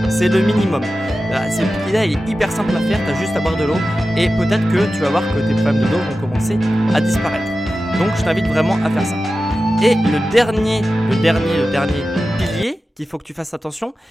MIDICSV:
0, 0, Header, 1, 7, 480
1, 0, Start_track
1, 0, Key_signature, 0, "minor"
1, 0, Tempo, 526316
1, 45, Time_signature, 4, 2, 24, 8
1, 11518, End_track
2, 0, Start_track
2, 0, Title_t, "Lead electric guitar"
2, 0, Program_c, 0, 29
2, 40, Note_on_c, 0, 72, 77
2, 487, Note_off_c, 0, 72, 0
2, 754, Note_on_c, 0, 76, 83
2, 986, Note_off_c, 0, 76, 0
2, 997, Note_on_c, 0, 76, 95
2, 1499, Note_off_c, 0, 76, 0
2, 1499, Note_on_c, 0, 74, 95
2, 1681, Note_off_c, 0, 74, 0
2, 2453, Note_on_c, 0, 72, 76
2, 2681, Note_on_c, 0, 76, 98
2, 2692, Note_off_c, 0, 72, 0
2, 3636, Note_off_c, 0, 76, 0
2, 3647, Note_on_c, 0, 76, 80
2, 4088, Note_off_c, 0, 76, 0
2, 4353, Note_on_c, 0, 74, 86
2, 4588, Note_on_c, 0, 72, 81
2, 4600, Note_off_c, 0, 74, 0
2, 5514, Note_off_c, 0, 72, 0
2, 6278, Note_on_c, 0, 72, 76
2, 6524, Note_off_c, 0, 72, 0
2, 6526, Note_on_c, 0, 76, 87
2, 7445, Note_off_c, 0, 76, 0
2, 7508, Note_on_c, 0, 76, 87
2, 7940, Note_off_c, 0, 76, 0
2, 8202, Note_on_c, 0, 79, 79
2, 8434, Note_off_c, 0, 79, 0
2, 8437, Note_on_c, 0, 81, 98
2, 9085, Note_off_c, 0, 81, 0
2, 9085, Note_on_c, 0, 79, 98
2, 9364, Note_off_c, 0, 79, 0
2, 10135, Note_on_c, 0, 69, 72
2, 10354, Note_off_c, 0, 69, 0
2, 10371, Note_on_c, 0, 71, 85
2, 10615, Note_off_c, 0, 71, 0
2, 10620, Note_on_c, 0, 72, 93
2, 10851, Note_off_c, 0, 72, 0
2, 10862, Note_on_c, 0, 72, 82
2, 11102, Note_off_c, 0, 72, 0
2, 11106, Note_on_c, 0, 74, 91
2, 11341, Note_off_c, 0, 74, 0
2, 11345, Note_on_c, 0, 72, 85
2, 11518, Note_off_c, 0, 72, 0
2, 11518, End_track
3, 0, Start_track
3, 0, Title_t, "Overdriven electric guitar"
3, 0, Program_c, 1, 29
3, 283, Note_on_c, 1, 69, 82
3, 289, Note_on_c, 1, 64, 74
3, 291, Note_on_c, 1, 60, 73
3, 299, Note_on_c, 1, 52, 69
3, 504, Note_off_c, 1, 60, 0
3, 505, Note_off_c, 1, 52, 0
3, 508, Note_off_c, 1, 64, 0
3, 509, Note_off_c, 1, 69, 0
3, 751, Note_on_c, 1, 69, 85
3, 760, Note_on_c, 1, 52, 67
3, 760, Note_on_c, 1, 60, 79
3, 762, Note_on_c, 1, 64, 82
3, 981, Note_off_c, 1, 60, 0
3, 985, Note_off_c, 1, 64, 0
3, 986, Note_off_c, 1, 52, 0
3, 988, Note_off_c, 1, 69, 0
3, 1454, Note_on_c, 1, 52, 78
3, 1461, Note_on_c, 1, 64, 88
3, 1462, Note_on_c, 1, 60, 81
3, 1467, Note_on_c, 1, 69, 81
3, 1696, Note_off_c, 1, 69, 0
3, 1699, Note_off_c, 1, 64, 0
3, 1704, Note_off_c, 1, 60, 0
3, 1706, Note_off_c, 1, 52, 0
3, 2192, Note_on_c, 1, 69, 81
3, 2198, Note_on_c, 1, 64, 78
3, 2200, Note_on_c, 1, 60, 66
3, 2201, Note_on_c, 1, 52, 72
3, 2426, Note_off_c, 1, 52, 0
3, 2430, Note_off_c, 1, 64, 0
3, 2433, Note_off_c, 1, 60, 0
3, 2435, Note_off_c, 1, 69, 0
3, 2680, Note_on_c, 1, 69, 81
3, 2681, Note_on_c, 1, 64, 75
3, 2686, Note_on_c, 1, 60, 69
3, 2689, Note_on_c, 1, 52, 77
3, 2914, Note_off_c, 1, 52, 0
3, 2916, Note_off_c, 1, 60, 0
3, 2916, Note_off_c, 1, 64, 0
3, 2918, Note_off_c, 1, 69, 0
3, 3398, Note_on_c, 1, 52, 75
3, 3400, Note_on_c, 1, 60, 87
3, 3408, Note_on_c, 1, 64, 82
3, 3409, Note_on_c, 1, 69, 85
3, 3626, Note_off_c, 1, 69, 0
3, 3627, Note_off_c, 1, 64, 0
3, 3631, Note_off_c, 1, 60, 0
3, 3637, Note_off_c, 1, 52, 0
3, 4117, Note_on_c, 1, 69, 82
3, 4124, Note_on_c, 1, 64, 75
3, 4129, Note_on_c, 1, 60, 68
3, 4133, Note_on_c, 1, 52, 62
3, 4346, Note_off_c, 1, 52, 0
3, 4348, Note_off_c, 1, 60, 0
3, 4353, Note_off_c, 1, 64, 0
3, 4356, Note_off_c, 1, 69, 0
3, 4603, Note_on_c, 1, 69, 75
3, 4604, Note_on_c, 1, 52, 68
3, 4604, Note_on_c, 1, 64, 70
3, 4608, Note_on_c, 1, 60, 71
3, 4832, Note_off_c, 1, 52, 0
3, 4837, Note_off_c, 1, 60, 0
3, 4838, Note_off_c, 1, 69, 0
3, 4839, Note_off_c, 1, 64, 0
3, 5312, Note_on_c, 1, 52, 78
3, 5315, Note_on_c, 1, 60, 70
3, 5317, Note_on_c, 1, 64, 83
3, 5324, Note_on_c, 1, 69, 82
3, 5545, Note_off_c, 1, 69, 0
3, 5550, Note_off_c, 1, 64, 0
3, 5551, Note_off_c, 1, 60, 0
3, 5553, Note_off_c, 1, 52, 0
3, 6028, Note_on_c, 1, 64, 69
3, 6028, Note_on_c, 1, 69, 85
3, 6035, Note_on_c, 1, 60, 70
3, 6039, Note_on_c, 1, 52, 64
3, 6268, Note_off_c, 1, 52, 0
3, 6271, Note_off_c, 1, 60, 0
3, 6271, Note_off_c, 1, 64, 0
3, 6271, Note_off_c, 1, 69, 0
3, 6511, Note_on_c, 1, 69, 77
3, 6513, Note_on_c, 1, 64, 73
3, 6519, Note_on_c, 1, 52, 69
3, 6522, Note_on_c, 1, 60, 72
3, 6744, Note_off_c, 1, 52, 0
3, 6750, Note_off_c, 1, 64, 0
3, 6752, Note_off_c, 1, 60, 0
3, 6753, Note_off_c, 1, 69, 0
3, 7229, Note_on_c, 1, 52, 79
3, 7232, Note_on_c, 1, 60, 75
3, 7235, Note_on_c, 1, 64, 83
3, 7235, Note_on_c, 1, 69, 84
3, 7462, Note_off_c, 1, 69, 0
3, 7464, Note_off_c, 1, 64, 0
3, 7466, Note_off_c, 1, 60, 0
3, 7469, Note_off_c, 1, 52, 0
3, 7957, Note_on_c, 1, 69, 82
3, 7961, Note_on_c, 1, 64, 74
3, 7962, Note_on_c, 1, 60, 75
3, 7967, Note_on_c, 1, 52, 67
3, 8185, Note_off_c, 1, 52, 0
3, 8189, Note_off_c, 1, 60, 0
3, 8194, Note_off_c, 1, 64, 0
3, 8197, Note_off_c, 1, 69, 0
3, 8439, Note_on_c, 1, 69, 89
3, 8448, Note_on_c, 1, 60, 69
3, 8448, Note_on_c, 1, 64, 75
3, 8453, Note_on_c, 1, 52, 74
3, 8672, Note_off_c, 1, 60, 0
3, 8673, Note_off_c, 1, 69, 0
3, 8674, Note_off_c, 1, 52, 0
3, 8674, Note_off_c, 1, 64, 0
3, 9160, Note_on_c, 1, 52, 84
3, 9167, Note_on_c, 1, 64, 84
3, 9168, Note_on_c, 1, 60, 81
3, 9169, Note_on_c, 1, 69, 94
3, 9389, Note_off_c, 1, 69, 0
3, 9397, Note_off_c, 1, 60, 0
3, 9398, Note_off_c, 1, 64, 0
3, 9401, Note_off_c, 1, 52, 0
3, 9876, Note_on_c, 1, 69, 88
3, 9877, Note_on_c, 1, 64, 85
3, 9879, Note_on_c, 1, 60, 72
3, 9884, Note_on_c, 1, 52, 70
3, 10103, Note_off_c, 1, 52, 0
3, 10110, Note_off_c, 1, 64, 0
3, 10111, Note_off_c, 1, 69, 0
3, 10112, Note_off_c, 1, 60, 0
3, 10355, Note_on_c, 1, 69, 86
3, 10359, Note_on_c, 1, 64, 72
3, 10365, Note_on_c, 1, 60, 74
3, 10371, Note_on_c, 1, 52, 75
3, 10587, Note_off_c, 1, 60, 0
3, 10590, Note_off_c, 1, 52, 0
3, 10591, Note_off_c, 1, 64, 0
3, 10595, Note_off_c, 1, 69, 0
3, 11075, Note_on_c, 1, 52, 81
3, 11085, Note_on_c, 1, 60, 89
3, 11085, Note_on_c, 1, 64, 88
3, 11091, Note_on_c, 1, 69, 86
3, 11299, Note_off_c, 1, 69, 0
3, 11308, Note_off_c, 1, 60, 0
3, 11312, Note_off_c, 1, 64, 0
3, 11313, Note_off_c, 1, 52, 0
3, 11518, End_track
4, 0, Start_track
4, 0, Title_t, "Clean electric guitar"
4, 0, Program_c, 2, 27
4, 0, Note_on_c, 2, 45, 83
4, 0, Note_on_c, 2, 57, 84
4, 515, Note_off_c, 2, 45, 0
4, 520, Note_off_c, 2, 57, 0
4, 520, Note_on_c, 2, 55, 83
4, 528, Note_on_c, 2, 67, 96
4, 993, Note_off_c, 2, 55, 0
4, 995, Note_on_c, 2, 45, 75
4, 997, Note_off_c, 2, 67, 0
4, 1002, Note_on_c, 2, 57, 86
4, 1470, Note_off_c, 2, 45, 0
4, 1473, Note_off_c, 2, 57, 0
4, 1481, Note_on_c, 2, 55, 82
4, 1492, Note_on_c, 2, 67, 97
4, 1713, Note_off_c, 2, 55, 0
4, 1716, Note_on_c, 2, 45, 68
4, 1718, Note_off_c, 2, 67, 0
4, 1910, Note_off_c, 2, 45, 0
4, 1959, Note_on_c, 2, 45, 78
4, 1970, Note_on_c, 2, 57, 89
4, 2670, Note_off_c, 2, 45, 0
4, 2675, Note_on_c, 2, 55, 73
4, 2676, Note_off_c, 2, 57, 0
4, 2687, Note_on_c, 2, 67, 87
4, 3148, Note_off_c, 2, 55, 0
4, 3151, Note_on_c, 2, 53, 79
4, 3154, Note_off_c, 2, 67, 0
4, 3165, Note_on_c, 2, 65, 78
4, 3386, Note_off_c, 2, 53, 0
4, 3391, Note_on_c, 2, 45, 66
4, 3393, Note_off_c, 2, 65, 0
4, 3585, Note_off_c, 2, 45, 0
4, 3632, Note_on_c, 2, 45, 82
4, 3636, Note_on_c, 2, 57, 84
4, 4346, Note_off_c, 2, 45, 0
4, 4348, Note_off_c, 2, 57, 0
4, 4355, Note_on_c, 2, 55, 80
4, 4365, Note_on_c, 2, 67, 93
4, 4827, Note_off_c, 2, 55, 0
4, 4832, Note_off_c, 2, 67, 0
4, 4835, Note_on_c, 2, 45, 83
4, 4840, Note_on_c, 2, 57, 86
4, 5307, Note_off_c, 2, 45, 0
4, 5310, Note_off_c, 2, 57, 0
4, 5312, Note_on_c, 2, 55, 74
4, 5319, Note_on_c, 2, 67, 86
4, 5546, Note_off_c, 2, 55, 0
4, 5549, Note_off_c, 2, 67, 0
4, 5552, Note_on_c, 2, 45, 62
4, 5745, Note_off_c, 2, 45, 0
4, 5787, Note_on_c, 2, 45, 75
4, 5795, Note_on_c, 2, 57, 84
4, 6503, Note_off_c, 2, 45, 0
4, 6508, Note_off_c, 2, 57, 0
4, 6510, Note_on_c, 2, 55, 73
4, 6518, Note_on_c, 2, 67, 79
4, 6980, Note_on_c, 2, 53, 71
4, 6985, Note_off_c, 2, 55, 0
4, 6989, Note_off_c, 2, 67, 0
4, 6990, Note_on_c, 2, 65, 80
4, 7221, Note_off_c, 2, 53, 0
4, 7225, Note_on_c, 2, 45, 68
4, 7226, Note_off_c, 2, 65, 0
4, 7422, Note_off_c, 2, 45, 0
4, 7466, Note_on_c, 2, 45, 83
4, 7474, Note_on_c, 2, 57, 85
4, 8185, Note_off_c, 2, 45, 0
4, 8187, Note_on_c, 2, 55, 83
4, 8189, Note_off_c, 2, 57, 0
4, 8194, Note_on_c, 2, 67, 94
4, 8666, Note_off_c, 2, 55, 0
4, 8670, Note_off_c, 2, 67, 0
4, 8674, Note_on_c, 2, 45, 82
4, 8683, Note_on_c, 2, 57, 90
4, 9150, Note_off_c, 2, 45, 0
4, 9155, Note_off_c, 2, 57, 0
4, 9160, Note_on_c, 2, 55, 84
4, 9164, Note_on_c, 2, 67, 89
4, 9393, Note_off_c, 2, 55, 0
4, 9396, Note_off_c, 2, 67, 0
4, 9406, Note_on_c, 2, 45, 65
4, 9596, Note_off_c, 2, 45, 0
4, 9639, Note_on_c, 2, 45, 79
4, 9650, Note_on_c, 2, 57, 89
4, 10356, Note_off_c, 2, 45, 0
4, 10361, Note_off_c, 2, 57, 0
4, 10365, Note_on_c, 2, 55, 73
4, 10374, Note_on_c, 2, 67, 88
4, 10839, Note_off_c, 2, 55, 0
4, 10843, Note_off_c, 2, 67, 0
4, 10845, Note_on_c, 2, 53, 86
4, 10853, Note_on_c, 2, 65, 89
4, 11079, Note_off_c, 2, 53, 0
4, 11083, Note_off_c, 2, 65, 0
4, 11093, Note_on_c, 2, 45, 68
4, 11282, Note_off_c, 2, 45, 0
4, 11320, Note_on_c, 2, 45, 89
4, 11331, Note_on_c, 2, 57, 84
4, 11518, Note_off_c, 2, 45, 0
4, 11518, Note_off_c, 2, 57, 0
4, 11518, End_track
5, 0, Start_track
5, 0, Title_t, "Picked electric bass"
5, 0, Program_c, 3, 34
5, 0, Note_on_c, 3, 33, 79
5, 486, Note_off_c, 3, 33, 0
5, 523, Note_on_c, 3, 43, 84
5, 968, Note_off_c, 3, 43, 0
5, 1001, Note_on_c, 3, 33, 84
5, 1446, Note_off_c, 3, 33, 0
5, 1478, Note_on_c, 3, 43, 85
5, 1702, Note_off_c, 3, 43, 0
5, 1727, Note_on_c, 3, 33, 65
5, 1946, Note_off_c, 3, 33, 0
5, 1957, Note_on_c, 3, 33, 84
5, 2640, Note_off_c, 3, 33, 0
5, 2676, Note_on_c, 3, 43, 83
5, 3122, Note_off_c, 3, 43, 0
5, 3159, Note_on_c, 3, 41, 76
5, 3381, Note_off_c, 3, 41, 0
5, 3384, Note_on_c, 3, 33, 70
5, 3613, Note_off_c, 3, 33, 0
5, 3632, Note_on_c, 3, 33, 74
5, 4316, Note_off_c, 3, 33, 0
5, 4352, Note_on_c, 3, 43, 84
5, 4799, Note_off_c, 3, 43, 0
5, 4838, Note_on_c, 3, 33, 82
5, 5282, Note_off_c, 3, 33, 0
5, 5315, Note_on_c, 3, 43, 80
5, 5537, Note_off_c, 3, 43, 0
5, 5553, Note_on_c, 3, 33, 67
5, 5776, Note_off_c, 3, 33, 0
5, 5796, Note_on_c, 3, 33, 81
5, 6479, Note_off_c, 3, 33, 0
5, 6512, Note_on_c, 3, 43, 76
5, 6960, Note_off_c, 3, 43, 0
5, 6995, Note_on_c, 3, 41, 82
5, 7219, Note_off_c, 3, 41, 0
5, 7241, Note_on_c, 3, 33, 70
5, 7462, Note_off_c, 3, 33, 0
5, 7469, Note_on_c, 3, 33, 85
5, 8158, Note_off_c, 3, 33, 0
5, 8200, Note_on_c, 3, 43, 86
5, 8647, Note_off_c, 3, 43, 0
5, 8672, Note_on_c, 3, 33, 79
5, 9123, Note_off_c, 3, 33, 0
5, 9156, Note_on_c, 3, 43, 84
5, 9382, Note_off_c, 3, 43, 0
5, 9394, Note_on_c, 3, 33, 70
5, 9621, Note_off_c, 3, 33, 0
5, 9641, Note_on_c, 3, 33, 84
5, 10327, Note_off_c, 3, 33, 0
5, 10363, Note_on_c, 3, 43, 86
5, 10811, Note_off_c, 3, 43, 0
5, 10843, Note_on_c, 3, 41, 85
5, 11068, Note_off_c, 3, 41, 0
5, 11094, Note_on_c, 3, 33, 76
5, 11314, Note_off_c, 3, 33, 0
5, 11323, Note_on_c, 3, 33, 84
5, 11518, Note_off_c, 3, 33, 0
5, 11518, End_track
6, 0, Start_track
6, 0, Title_t, "Muted overdriven electric guitar strokes"
6, 39, Note_on_c, 9, 29, 46
6, 130, Note_off_c, 9, 29, 0
6, 515, Note_on_c, 9, 29, 44
6, 607, Note_off_c, 9, 29, 0
6, 992, Note_on_c, 9, 29, 39
6, 1083, Note_off_c, 9, 29, 0
6, 1229, Note_on_c, 9, 29, 40
6, 1320, Note_off_c, 9, 29, 0
6, 1707, Note_on_c, 9, 29, 49
6, 1798, Note_off_c, 9, 29, 0
6, 1950, Note_on_c, 9, 29, 43
6, 2042, Note_off_c, 9, 29, 0
6, 2437, Note_on_c, 9, 29, 45
6, 2529, Note_off_c, 9, 29, 0
6, 2925, Note_on_c, 9, 29, 40
6, 3017, Note_off_c, 9, 29, 0
6, 3168, Note_on_c, 9, 29, 43
6, 3259, Note_off_c, 9, 29, 0
6, 3637, Note_on_c, 9, 29, 45
6, 3728, Note_off_c, 9, 29, 0
6, 3874, Note_on_c, 9, 29, 44
6, 3965, Note_off_c, 9, 29, 0
6, 4357, Note_on_c, 9, 29, 44
6, 4448, Note_off_c, 9, 29, 0
6, 4843, Note_on_c, 9, 29, 39
6, 4934, Note_off_c, 9, 29, 0
6, 5077, Note_on_c, 9, 29, 39
6, 5169, Note_off_c, 9, 29, 0
6, 5556, Note_on_c, 9, 29, 42
6, 5648, Note_off_c, 9, 29, 0
6, 5798, Note_on_c, 9, 29, 41
6, 5890, Note_off_c, 9, 29, 0
6, 6279, Note_on_c, 9, 29, 38
6, 6370, Note_off_c, 9, 29, 0
6, 6755, Note_on_c, 9, 29, 38
6, 6846, Note_off_c, 9, 29, 0
6, 6992, Note_on_c, 9, 29, 43
6, 7083, Note_off_c, 9, 29, 0
6, 7473, Note_on_c, 9, 29, 46
6, 7565, Note_off_c, 9, 29, 0
6, 7710, Note_on_c, 9, 29, 41
6, 7801, Note_off_c, 9, 29, 0
6, 8196, Note_on_c, 9, 29, 44
6, 8288, Note_off_c, 9, 29, 0
6, 8683, Note_on_c, 9, 29, 37
6, 8774, Note_off_c, 9, 29, 0
6, 8919, Note_on_c, 9, 29, 41
6, 9010, Note_off_c, 9, 29, 0
6, 9400, Note_on_c, 9, 29, 43
6, 9491, Note_off_c, 9, 29, 0
6, 9637, Note_on_c, 9, 29, 39
6, 9729, Note_off_c, 9, 29, 0
6, 10114, Note_on_c, 9, 29, 44
6, 10206, Note_off_c, 9, 29, 0
6, 10598, Note_on_c, 9, 29, 41
6, 10690, Note_off_c, 9, 29, 0
6, 10845, Note_on_c, 9, 29, 41
6, 10936, Note_off_c, 9, 29, 0
6, 11310, Note_on_c, 9, 29, 43
6, 11401, Note_off_c, 9, 29, 0
6, 11518, End_track
7, 0, Start_track
7, 0, Title_t, "Drums"
7, 45, Note_on_c, 9, 36, 86
7, 136, Note_off_c, 9, 36, 0
7, 288, Note_on_c, 9, 42, 73
7, 379, Note_off_c, 9, 42, 0
7, 539, Note_on_c, 9, 38, 93
7, 630, Note_off_c, 9, 38, 0
7, 771, Note_on_c, 9, 42, 70
7, 862, Note_off_c, 9, 42, 0
7, 1000, Note_on_c, 9, 36, 97
7, 1091, Note_off_c, 9, 36, 0
7, 1240, Note_on_c, 9, 42, 70
7, 1331, Note_off_c, 9, 42, 0
7, 1486, Note_on_c, 9, 38, 95
7, 1578, Note_off_c, 9, 38, 0
7, 1714, Note_on_c, 9, 42, 69
7, 1806, Note_off_c, 9, 42, 0
7, 1956, Note_on_c, 9, 36, 89
7, 2047, Note_off_c, 9, 36, 0
7, 2199, Note_on_c, 9, 42, 73
7, 2290, Note_off_c, 9, 42, 0
7, 2449, Note_on_c, 9, 38, 88
7, 2540, Note_off_c, 9, 38, 0
7, 2676, Note_on_c, 9, 36, 84
7, 2683, Note_on_c, 9, 42, 75
7, 2768, Note_off_c, 9, 36, 0
7, 2774, Note_off_c, 9, 42, 0
7, 3156, Note_on_c, 9, 36, 92
7, 3162, Note_on_c, 9, 42, 81
7, 3247, Note_off_c, 9, 36, 0
7, 3253, Note_off_c, 9, 42, 0
7, 3408, Note_on_c, 9, 38, 100
7, 3500, Note_off_c, 9, 38, 0
7, 3635, Note_on_c, 9, 36, 91
7, 3641, Note_on_c, 9, 42, 77
7, 3726, Note_off_c, 9, 36, 0
7, 3732, Note_off_c, 9, 42, 0
7, 3874, Note_on_c, 9, 36, 89
7, 3965, Note_off_c, 9, 36, 0
7, 4120, Note_on_c, 9, 42, 77
7, 4211, Note_off_c, 9, 42, 0
7, 4365, Note_on_c, 9, 38, 90
7, 4456, Note_off_c, 9, 38, 0
7, 4604, Note_on_c, 9, 42, 77
7, 4695, Note_off_c, 9, 42, 0
7, 4836, Note_on_c, 9, 36, 87
7, 4927, Note_off_c, 9, 36, 0
7, 5083, Note_on_c, 9, 42, 73
7, 5175, Note_off_c, 9, 42, 0
7, 5330, Note_on_c, 9, 38, 99
7, 5421, Note_off_c, 9, 38, 0
7, 5568, Note_on_c, 9, 42, 68
7, 5660, Note_off_c, 9, 42, 0
7, 5794, Note_on_c, 9, 36, 94
7, 5885, Note_off_c, 9, 36, 0
7, 6041, Note_on_c, 9, 42, 68
7, 6132, Note_off_c, 9, 42, 0
7, 6291, Note_on_c, 9, 38, 95
7, 6382, Note_off_c, 9, 38, 0
7, 6511, Note_on_c, 9, 36, 88
7, 6513, Note_on_c, 9, 42, 67
7, 6602, Note_off_c, 9, 36, 0
7, 6604, Note_off_c, 9, 42, 0
7, 6991, Note_on_c, 9, 36, 94
7, 6994, Note_on_c, 9, 42, 72
7, 7082, Note_off_c, 9, 36, 0
7, 7085, Note_off_c, 9, 42, 0
7, 7241, Note_on_c, 9, 38, 100
7, 7332, Note_off_c, 9, 38, 0
7, 7471, Note_on_c, 9, 36, 85
7, 7472, Note_on_c, 9, 42, 77
7, 7562, Note_off_c, 9, 36, 0
7, 7563, Note_off_c, 9, 42, 0
7, 7708, Note_on_c, 9, 36, 97
7, 7800, Note_off_c, 9, 36, 0
7, 7942, Note_on_c, 9, 42, 72
7, 8033, Note_off_c, 9, 42, 0
7, 8198, Note_on_c, 9, 38, 91
7, 8290, Note_off_c, 9, 38, 0
7, 8432, Note_on_c, 9, 42, 78
7, 8523, Note_off_c, 9, 42, 0
7, 8671, Note_on_c, 9, 36, 98
7, 8762, Note_off_c, 9, 36, 0
7, 8918, Note_on_c, 9, 42, 78
7, 9009, Note_off_c, 9, 42, 0
7, 9172, Note_on_c, 9, 38, 96
7, 9263, Note_off_c, 9, 38, 0
7, 9400, Note_on_c, 9, 42, 75
7, 9492, Note_off_c, 9, 42, 0
7, 9637, Note_on_c, 9, 36, 90
7, 9728, Note_off_c, 9, 36, 0
7, 9877, Note_on_c, 9, 42, 70
7, 9969, Note_off_c, 9, 42, 0
7, 10133, Note_on_c, 9, 38, 94
7, 10224, Note_off_c, 9, 38, 0
7, 10360, Note_on_c, 9, 42, 67
7, 10361, Note_on_c, 9, 36, 93
7, 10452, Note_off_c, 9, 36, 0
7, 10452, Note_off_c, 9, 42, 0
7, 10842, Note_on_c, 9, 36, 96
7, 10846, Note_on_c, 9, 42, 70
7, 10933, Note_off_c, 9, 36, 0
7, 10937, Note_off_c, 9, 42, 0
7, 11090, Note_on_c, 9, 38, 103
7, 11181, Note_off_c, 9, 38, 0
7, 11323, Note_on_c, 9, 36, 91
7, 11324, Note_on_c, 9, 42, 76
7, 11414, Note_off_c, 9, 36, 0
7, 11415, Note_off_c, 9, 42, 0
7, 11518, End_track
0, 0, End_of_file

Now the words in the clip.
C'est le minimum. Ce pilier-là, il est hyper simple à faire, tu as juste à boire de l'eau et peut-être que tu vas voir que tes problèmes de dos vont commencer à disparaître. Donc je t'invite vraiment à faire ça. Et le dernier, le dernier, le dernier pilier qu'il faut que tu fasses attention.